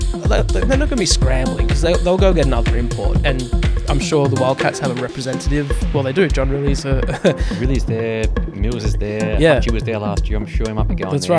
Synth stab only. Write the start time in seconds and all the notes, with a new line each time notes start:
1.46 F3 C4 C5
4.36 F3 C4 C5
5.33 F3 C4 C5
7.27 F3 C4 C5
9.20 F3 C4 C5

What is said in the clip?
they- they're not going to be scrambling because they, they'll go get another import and. I'm sure the Wildcats have a representative. Well, they do. John Rillie's a Rillie's there, Mills is there, Yeah. Hutchie was there last year. I'm sure he might be going That's there.